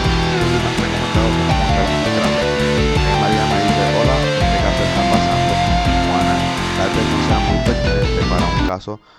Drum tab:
CC |xxxxxxxx|xxxxxxxx|xxxxxxxx|xxxxxxxx|
SD |----o---|----o---|----o---|----o---|
BD |o-----o-|oo-----o|o-----o-|oo-----o|

CC |xxxxxxxx|x-x-x-x-|
SD |--------|--o---o-|
BD |o-------|oooooooo|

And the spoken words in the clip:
que tú me has recomendado. Son muchas, muchas gracias. Eh, Marina me dice, hola, este caso está pasando en Tijuana. Tal vez no sea muy pertinente para un caso,